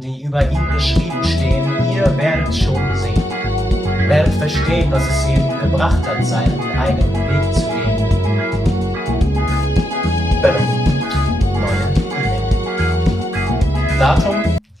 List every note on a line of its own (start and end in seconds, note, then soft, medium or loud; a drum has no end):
0.41 0.64 C#2 loud
0.41 2.59 C#3 medium
0.41 2.59 G#3 medium
0.41 2.59 B3 medium
0.41 2.57 E4 medium
0.41 2.59 E4 medium
0.41 2.57 E5 medium
0.41 muted clean electric guitar stroke soft
0.41 kick loud
0.41 closed hi-hat medium
0.41 muted conga soft
0.55 0.67 B3 medium
0.55 0.68 E4 medium
0.55 0.69 G#4 medium
0.55 closed hi-hat soft
0.69 0.92 C#2 medium
0.69 0.81 B3 medium
0.69 0.82 E4 medium
0.69 0.81 G#4 medium
0.82 muted clean electric guitar stroke soft
0.82 closed hi-hat soft
0.95 muted clean electric guitar stroke soft
0.95 kick loud
0.95 snare loud
0.95 closed hi-hat medium
0.95 high conga medium
1.10 1.23 B3 medium
1.10 1.24 E4 medium
1.10 1.24 G#4 medium
1.10 closed hi-hat medium
1.23 1.47 E2 medium
1.23 muted clean electric guitar stroke soft
1.23 low conga medium
1.38 muted clean electric guitar stroke soft
1.38 closed hi-hat medium
1.51 muted clean electric guitar stroke soft
1.51 kick loud
1.51 closed hi-hat medium
1.51 muted conga medium
1.63 1.78 E4 medium
1.63 1.79 G#4 medium
1.63 closed hi-hat soft
1.68 1.78 B3 medium
1.79 2.02 B2 medium
1.79 muted clean electric guitar stroke soft
1.79 low conga medium
1.92 muted clean electric guitar stroke soft
1.92 closed hi-hat soft
2.06 2.18 C#3 medium
2.06 muted clean electric guitar stroke soft
2.06 kick loud
2.06 snare loud
2.06 closed hi-hat medium
2.06 high conga medium
2.19 2.33 B3 medium
2.19 2.34 E4 medium
2.19 2.35 G#4 medium
2.19 closed hi-hat soft
2.34 2.46 C#2 medium
2.34 2.47 B3 medium
2.34 2.47 E4 medium
2.34 2.47 G#4 medium
2.46 2.59 E1 medium
2.46 muted clean electric guitar stroke soft
2.46 closed hi-hat soft
2.46 high conga medium
2.60 2.84 F#1 medium
2.60 14.58 E3 medium
2.60 4.78 F#3 medium
2.60 4.23 F#4 medium
2.60 4.79 G#4 medium
2.60 4.79 A#4 medium
2.60 4.23 F#5 medium
2.60 muted clean electric guitar stroke soft
2.60 kick loud
2.60 closed hi-hat medium
2.60 muted conga medium
2.75 2.88 A#3 medium
2.75 2.89 E4 medium
2.75 2.89 G#4 medium
2.75 closed hi-hat soft
2.89 3.12 F#1 medium
2.89 3.02 A#3 medium
2.89 3.02 E4 medium
2.89 3.02 G#4 medium
3.02 muted clean electric guitar stroke soft
3.02 closed hi-hat soft
3.16 muted clean electric guitar stroke soft
3.16 kick loud
3.16 snare loud
3.16 closed hi-hat medium
3.16 high conga medium
3.30 3.43 A#3 medium
3.30 3.44 E4 medium
3.30 3.44 G#4 medium
3.30 closed hi-hat soft
3.44 3.67 G#1 medium
3.44 muted clean electric guitar stroke soft
3.58 muted clean electric guitar stroke soft
3.58 closed hi-hat medium
3.71 muted clean electric guitar stroke soft
3.71 kick loud
3.71 closed hi-hat medium
3.71 muted conga medium
3.83 3.97 F#1 medium
3.83 3.98 A#3 soft
3.83 3.98 E4 medium
3.83 3.98 G#4 medium
3.83 closed hi-hat soft
3.99 4.22 F#2 medium
3.99 4.15 A#3 medium
3.99 4.12 E4 medium
3.99 4.11 G#4 medium
4.12 muted clean electric guitar stroke soft
4.12 closed hi-hat soft
4.26 4.38 F#2 medium
4.26 4.80 G#4 medium
4.26 4.80 G#5 medium
4.26 muted clean electric guitar stroke soft
4.26 kick loud
4.26 snare loud
4.26 closed hi-hat medium
4.26 high conga medium
4.41 muted clean electric guitar stroke soft
4.41 closed hi-hat soft
4.54 4.66 C#2 medium
4.54 4.68 A#3 medium
4.54 4.67 E4 medium
4.54 4.66 G#4 medium
4.66 4.79 B1 medium
4.66 4.81 A#3 medium
4.66 4.81 E4 medium
4.66 4.80 G#4 medium
4.66 closed hi-hat soft
4.66 high conga medium
4.81 5.05 C#2 loud
4.81 7.00 C#3 medium
4.81 7.00 G#3 medium
4.81 7.00 B3 medium
4.81 5.90 E4 medium
4.81 5.90 E5 medium
4.81 muted clean electric guitar stroke soft
4.81 kick loud
4.81 closed hi-hat medium
4.81 muted conga soft
4.95 5.07 B3 medium
4.95 5.08 E4 medium
4.95 5.08 G#4 medium
4.95 closed hi-hat soft
5.08 5.32 C#2 medium
5.08 5.21 B3 medium
5.08 5.22 E4 medium
5.08 5.22 G#4 medium
5.23 muted clean electric guitar stroke soft
5.23 closed hi-hat soft
5.36 muted clean electric guitar stroke soft
5.36 kick loud
5.36 snare loud
5.36 closed hi-hat medium
5.36 high conga medium
5.49 5.62 B3 medium
5.49 5.62 E4 medium
5.49 5.63 G#4 medium
5.49 closed hi-hat soft
5.63 5.99 E2 medium
5.63 muted clean electric guitar stroke soft
5.63 low conga medium
5.76 muted clean electric guitar stroke soft
5.76 closed hi-hat soft
5.89 6.99 F#4 medium
5.89 6.99 F#5 medium
5.89 muted clean electric guitar stroke soft
5.89 kick loud
5.89 closed hi-hat medium
5.89 muted conga medium
6.03 6.17 B3 medium
6.03 6.18 E4 medium
6.03 6.19 G#4 medium
6.03 closed hi-hat soft
6.18 6.46 B2 medium
6.18 muted clean electric guitar stroke soft
6.18 low conga medium
6.31 muted clean electric guitar stroke soft
6.31 snare soft
6.31 closed hi-hat soft
6.46 6.58 C#3 medium
6.46 muted clean electric guitar stroke soft
6.46 kick loud
6.46 snare loud
6.46 closed hi-hat medium
6.46 high conga medium
6.59 6.72 B3 medium
6.59 6.72 E4 medium
6.59 6.73 G#4 medium
6.59 closed hi-hat soft
6.73 6.86 C#2 medium
6.73 6.87 B3 medium
6.73 6.86 E4 medium
6.73 6.85 G#4 medium
6.86 6.99 E1 medium
6.86 muted clean electric guitar stroke soft
6.86 closed hi-hat soft
6.86 high conga medium
7.00 7.25 F#1 loud
7.00 9.20 F#3 medium
7.00 8.63 E4 medium
7.00 9.20 G#4 medium
7.00 9.20 A#4 medium
7.00 8.63 E5 medium
7.00 muted clean electric guitar stroke soft
7.00 kick medium
7.00 closed hi-hat medium
7.00 muted conga medium
7.14 7.27 A#3 medium
7.14 7.28 E4 medium
7.14 7.29 G#4 medium
7.14 closed hi-hat soft
7.28 7.52 F#1 medium
7.28 7.42 A#3 medium
7.28 7.42 E4 medium
7.28 7.41 G#4 medium
7.42 muted clean electric guitar stroke soft
7.42 closed hi-hat soft
7.56 muted clean electric guitar stroke soft
7.56 kick loud
7.56 snare loud
7.56 closed hi-hat medium
7.56 high conga medium
7.69 7.83 A#3 medium
7.69 7.83 E4 medium
7.69 7.84 G#4 medium
7.69 closed hi-hat medium
7.84 8.07 G#1 medium
7.84 muted clean electric guitar stroke soft
7.98 muted clean electric guitar stroke soft
7.98 closed hi-hat medium
8.11 8.23 F#2 loud
8.11 muted clean electric guitar stroke soft
8.11 kick loud
8.11 closed hi-hat medium
8.11 muted conga medium
8.24 8.37 G#2 medium
8.24 8.37 A#3 medium
8.24 8.38 E4 medium
8.24 8.38 G#4 medium
8.24 closed hi-hat soft
8.38 8.55 A#3 medium
8.38 8.53 E4 medium
8.38 8.52 G#4 medium
8.52 8.64 G#1 medium
8.52 muted clean electric guitar stroke soft
8.52 snare soft
8.52 closed hi-hat soft
8.65 8.78 F#2 medium
8.65 9.20 F#4 medium
8.65 9.20 F#5 medium
8.65 muted clean electric guitar stroke soft
8.65 kick loud
8.65 snare loud
8.65 closed hi-hat medium
8.65 high conga medium
8.80 8.92 F#1 medium
8.80 muted clean electric guitar stroke soft
8.80 closed hi-hat soft
8.94 9.09 A#3 medium
8.94 9.09 E4 medium
8.94 9.08 G#4 medium
9.06 9.19 B1 medium
9.06 9.22 E4 medium
9.06 9.21 G#4 medium
9.06 closed hi-hat soft
9.06 high conga medium
9.10 9.22 A#3 soft
9.21 9.45 C#2 loud
9.21 11.40 C#3 medium
9.21 11.40 G#3 medium
9.21 11.40 B3 medium
9.21 11.38 G#4 medium
9.21 11.38 G#5 loud
9.21 muted clean electric guitar stroke soft
9.21 kick loud
9.21 closed hi-hat medium
9.21 muted conga medium
9.35 9.49 B3 medium
9.35 9.49 E4 medium
9.35 9.50 G#4 medium
9.35 closed hi-hat soft
9.48 9.72 C#2 medium
9.48 9.63 B3 medium
9.48 9.63 E4 soft
9.48 9.63 G#4 medium
9.48 open hi-hat medium
9.48 muted conga soft
9.63 muted clean electric guitar stroke soft
9.63 closed hi-hat soft
9.76 muted clean electric guitar stroke soft
9.76 kick loud
9.76 snare loud
9.76 closed hi-hat medium
9.76 high conga medium
9.91 10.04 B3 medium
9.91 10.05 E4 medium
9.91 10.05 G#4 medium
9.91 closed hi-hat medium
10.03 10.39 E2 medium
10.03 muted clean electric guitar stroke soft
10.03 open hi-hat medium
10.03 low conga medium
10.18 muted clean electric guitar stroke soft
10.18 closed hi-hat soft
10.31 muted clean electric guitar stroke soft
10.31 kick loud
10.31 closed hi-hat medium
10.31 muted conga medium
10.44 10.60 E4 medium
10.44 10.60 G#4 medium
10.44 closed hi-hat soft
10.48 10.59 B3 medium
10.58 10.86 B2 medium
10.58 open hi-hat medium
10.58 low conga medium
10.72 muted clean electric guitar stroke soft
10.72 closed hi-hat soft
10.86 10.98 C#3 medium
10.86 muted clean electric guitar stroke soft
10.86 kick loud
10.86 snare loud
10.86 closed hi-hat medium
10.86 high conga medium
11.01 11.14 B3 medium
11.01 11.15 E4 medium
11.01 11.16 G#4 medium
11.01 closed hi-hat soft
11.12 11.26 C#2 medium
11.12 11.28 B3 medium
11.12 11.28 E4 medium
11.12 open hi-hat medium
11.17 11.27 G#4 medium
11.26 11.40 E1 medium
11.26 muted clean electric guitar stroke soft
11.26 closed hi-hat soft
11.26 high conga medium
11.41 11.65 F#1 loud
11.41 13.60 F#3 medium
11.41 13.58 F#4 medium
11.41 13.60 G#4 medium
11.41 13.60 A#4 medium
11.41 13.58 F#5 loud
11.41 muted clean electric guitar stroke soft
11.41 kick loud
11.41 closed hi-hat medium
11.41 muted conga medium
11.54 11.67 A#3 medium
11.54 11.69 E4 medium
11.54 11.69 G#4 medium
11.54 closed hi-hat soft
11.67 11.93 F#1 medium
11.67 11.82 A#3 soft
11.67 11.82 E4 soft
11.67 11.81 G#4 medium
11.67 open hi-hat medium
11.67 muted conga soft
11.82 muted clean electric guitar stroke soft
11.82 closed hi-hat soft
11.95 muted clean electric guitar stroke soft
11.95 kick loud
11.95 snare loud
11.95 closed hi-hat medium
11.95 high conga medium
12.10 12.23 A#3 medium
12.10 12.24 E4 medium
12.10 12.25 G#4 medium
12.10 closed hi-hat medium
12.23 12.60 G#1 medium
12.23 muted clean electric guitar stroke soft
12.23 open hi-hat medium
12.38 muted clean electric guitar stroke soft
12.38 closed hi-hat soft
12.51 muted clean electric guitar stroke soft
12.51 kick loud
12.51 closed hi-hat medium
12.51 muted conga medium
12.63 12.78 E4 medium
12.63 12.79 G#4 medium
12.63 closed hi-hat soft
12.67 12.77 A#3 medium
12.78 13.07 E2 medium
12.78 12.95 A#3 medium
12.78 12.92 E4 medium
12.78 12.91 G#4 medium
12.78 open hi-hat medium
12.92 muted clean electric guitar stroke soft
12.92 closed hi-hat soft
13.06 13.19 F#2 medium
13.06 muted clean electric guitar stroke soft
13.06 kick loud
13.06 snare loud
13.06 closed hi-hat medium
13.06 high conga medium
13.20 muted clean electric guitar stroke soft
13.20 closed hi-hat soft
13.33 13.47 F#1 medium
13.33 13.48 A#3 medium
13.33 13.47 E4 medium
13.33 13.46 G#4 medium
13.33 open hi-hat medium
13.47 13.61 B1 medium
13.47 13.61 A#3 medium
13.47 13.61 E4 soft
13.47 13.61 G#4 medium
13.47 closed hi-hat soft
13.47 high conga medium
13.61 13.85 C#2 loud
13.61 14.58 C#3 medium
13.61 14.58 G#3 medium
13.61 14.58 B3 medium
13.61 14.58 E4 medium
13.61 14.58 E5 loud
13.61 muted clean electric guitar stroke soft
13.61 kick loud
13.61 closed hi-hat medium
13.61 muted conga medium
13.74 13.88 B3 medium
13.74 13.89 E4 medium
13.74 13.89 G#4 medium
13.74 closed hi-hat soft
13.89 14.13 C#2 medium
13.89 14.02 B3 medium
13.89 14.03 E4 medium
13.89 14.02 G#4 medium
13.89 open hi-hat medium
13.89 muted conga soft
14.03 muted clean electric guitar stroke soft
14.03 closed hi-hat soft
14.16 muted clean electric guitar stroke medium
14.16 kick loud
14.16 snare loud
14.16 closed hi-hat medium
14.16 high conga medium
14.29 14.43 B3 medium
14.29 14.43 E4 medium
14.29 14.44 G#4 medium
14.29 closed hi-hat medium
14.44 14.58 E2 medium
14.44 muted clean electric guitar stroke soft
14.44 open hi-hat medium
14.44 low conga medium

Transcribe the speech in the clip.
die über ihn geschrieben stehen. Ihr werdet schon sehen. Werdet verstehen, was es ihm gebracht hat, seinen eigenen Weg zu gehen. Badum. Neue E-Mail. Datum